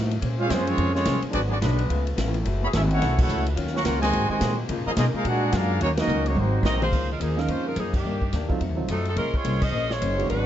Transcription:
Already playing: A2 D#3 F3 F#3 A3 D#4 F4 F#4
0.11 ride
0.20 A#2 G#3 A#3 C4 C#4 G#4, kick, ride
0.25 C5
0.38 G#3 C#4 F4 G#4 C5 F5
0.49 F#2 F3 G#3 A#3 C4 C#4 F4 G#4 C5, kick, snare, hi-hat pedal, ride
0.64 F3 G#3 C4 C#4, ride
0.68 G#3 F4 C#5
0.78 F2 A#3 C#4 G#4 C5, kick, ride
0.91 F3 G#3 C4 C#4 F4 C#5
0.95 snare
1.05 C2 A#3 C#4 G#4 C5, kick, snare, hi-hat pedal, ride
1.22 muted upright bass stroke, ride
1.30 G#1 G#2 D3 F#3 B3 D4 F#4 G#4 D5, kick, ride
1.34 B3 D4
1.48 F#3 B3 D4 F#4 G#4 D5
1.60 B1 G#2 D3 F#3 G#3 B3 D4 F#4 B4, kick, snare, hi-hat pedal, ride
1.64 D4
1.79 ride
1.89 C#2 C#3 A3 B3 F4, kick, ride
2.07 ride
2.16 A1 C#3 A3 B3 F4, kick, snare, hi-hat pedal, ride
2.34 ride
2.44 F#1 E3 F#3 G#3 A3 E4 F#4 G#4, kick, ride
2.62 B3 G#4 C#5 E5 B5
2.73 G#1 F#3 A3 C#4 E4 G#4 A4 E5, kick, snare, hi-hat pedal, ride
2.91 A3 C#4 E4 F#4 A4 C#5 F#5, ride
3.01 B1 F#3 A3 E4 G#4, kick, snare, ride
3.19 A3 C#4 E4 F#4 A4 C#5 F#5, kick, crash
3.28 C#2 F#3 A3 E4 G#4, hi-hat pedal
3.46 ride
3.56 D#2 D#3 F#3 C#4 F4, kick, ride
3.67 snare
3.73 F#3 A#3 C#4 A#4 F#5 C#6, snare
3.77 F5
3.84 C#2 D#3 F#3 A#3 C#4 F4 F#4 A#4 F#5, kick, snare, hi-hat pedal, ride
4.00 C3 D#3 G#3 F#4 C5 D#5 G#5, snare, ride
4.12 G#2 C3 F#3 G#3 A#3 C4 F#4, kick, ride
4.28 C3 D#3 G#3 F#4 C5 D#5 G#5, muted upright bass stroke
4.39 G#2 A#2 F#3 A#3 C4, kick, snare, hi-hat pedal, ride
4.67 C#3 F3 A#3 D#4 F4, kick, ride
4.78 A#2
4.86 G#2 A#2 F3 A#3 G#4 D#5 F5 A#5
4.95 B2 C#3 G#3 A#3 D#4 F4 G#4, kick, snare, hi-hat pedal, ride
4.99 D#5
5.14 G#3 A#3 D#4 F4 G#4 A#4 F5, muted upright bass stroke
5.23 A#2 D3 G#3 D4 F#4, kick, ride
5.28 D4 G#4 A#4 F#5
5.51 F#2 A#2 G#3 D4 F4 F#4, kick, snare, hi-hat pedal, ride
5.56 D4 G#4 A#4 F5
5.79 D#2 C#3 D#3 F#3 A#3 C#4 D#4 F#4 C#5, kick, ride
5.97 F#3 A#3 C#4 D#4 F#4 A#4 D#5, snare, ride
6.07 C#2 D#3 A#3 C#4 F#4, hi-hat pedal
6.26 F#3 A#3 C#4 D#4 F#4 C#5, ride
6.35 G#1 G#2 C3 D#3 F#3 G#3 A#3 C4 F#4, high tom
6.39 A#3 D#4 F#4 C5
6.63 A#1 G#2 F#3 A#3 C4 F#4 A#4 D#5, snare, hi-hat pedal
6.82 A#3 F4 G#4 C5, mid tom
6.91 C#2 C#3 F3 A#3 D#4, kick, crash
7.12 G#3 D#4 F4 A#4
7.19 D#2 C#3 F3 A#3 D#4 G#4, kick, hi-hat pedal, ride
7.36 F3 G#3 A#3 C#4 D#4 F4 A#4, snare
7.47 F2 C#3 F3 G#3 A#3 C#4 D#4 F4 C5, kick, ride
7.68 G#3 D#4 F4 A#4
7.75 F#2 C#3 F3 A#3 D#4, kick, hi-hat pedal, ride
7.79 F3 A#3 D#4 G#4
7.94 D#3 A#3 D4 G4, kick, crash
8.03 G2 C3 D#3 A#3 D4
8.22 kick
8.32 D#2 C3 D#3 A#3 D4, kick, snare, hi-hat pedal, ride
8.48 F#3 A3 C4 D#4 F4, kick
8.59 F2 F3 A3 D#4 F#4, kick, ride
8.69 D#2
8.76 C2 F#3 A3 C4 D#4 F4
8.88 F#2 F3 F#3 A3 C4 D#4 F#4 A4, kick, hi-hat pedal, ride
9.05 F#3 C4 D#4 A4, ride
9.15 C#2 G#3 A#3 C#4 F4 G#4 A#4 C5, kick, ride
9.34 G#3 C4 F4 C#5, muted upright bass stroke, kick
9.44 C2 A#3 C#4 G#4 C5, kick, hi-hat pedal, ride
9.62 C#4 G#4 C5 D#5, kick, crash
9.72 A#1 A#3 C#4 G#4 C5
9.90 G#3 F4 C5 C#5, snare
10.00 F#1 A#3 C#4 G#4 C5, kick, hi-hat pedal, ride
10.18 F#3 G#3 B3 D4 F#4, ride
10.28 G#1 G#2 F#3 G#3 B3 D4 F#4 B4, kick, ride

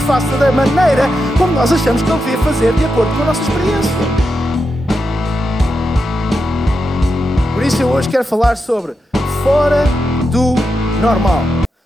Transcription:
Already playing: A1 D3 A3 D4 F#4
0.28 D3 A3 D4 F#4, snare, closed hi-hat
0.64 D3 A3 D4 F#4, snare, closed hi-hat, tambourine
0.68 F#4
0.99 B1 D3 A3 D4 F#4, closed hi-hat
1.04 A3
1.34 A1 A2 E3 A3 C#4 E4, kick, closed hi-hat
1.39 E4
1.69 A2 E3 A3 C#4 E4, closed hi-hat
1.73 C#4 E4
2.05 A2 E3 A3 C#4 E4, snare, closed hi-hat, tambourine
2.42 A1 A2 E3 A3 C#4 E4, kick, closed hi-hat
2.77 A1 A2 E3 A3 C#4 E4, kick, closed hi-hat
3.12 A2 E3 A3 C#4 E4, snare, closed hi-hat
3.48 F#1 A2 E3 A3 C#4 E4, snare
3.66 snare
3.82 E1 A2 E3 A3 C#4 E4, snare
4.01 snare
4.18 E1 E2 B2 E3, kick, crash
4.54 E1 E2 B2, closed hi-hat
4.88 A1 A2 E3 A3, snare, closed hi-hat, tambourine
5.25 closed hi-hat
5.60 E1 E2 B2 E3, kick, closed hi-hat
5.95 A1 A2 E3 A3, kick, closed hi-hat
6.30 E1 E2 B2 E3, snare, closed hi-hat, tambourine
6.67 F#1 F#2 C#3 F#3, kick, closed hi-hat
7.02 kick, closed hi-hat
7.37 E1 E2 B2 E3, kick, closed hi-hat
7.73 snare, closed hi-hat, tambourine
8.08 closed hi-hat
8.44 kick, closed hi-hat
8.79 closed hi-hat
9.14 F#1 F#2 C#3 F#3, snare, closed hi-hat, tambourine
9.50 closed hi-hat
9.85 E1 E2 B2 E3, kick, closed hi-hat
10.21 E1 E2 B2, closed hi-hat
10.57 A1 A2 E3 A3, snare, closed hi-hat, tambourine
10.92 closed hi-hat
11.27 E1 E2 B2 E3, kick, closed hi-hat
11.62 A2

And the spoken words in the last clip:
faça da maneira como nós achamos que Ele devia fazer, de acordo com a nossa experiência? Por isso, eu hoje quero falar sobre fora do normal.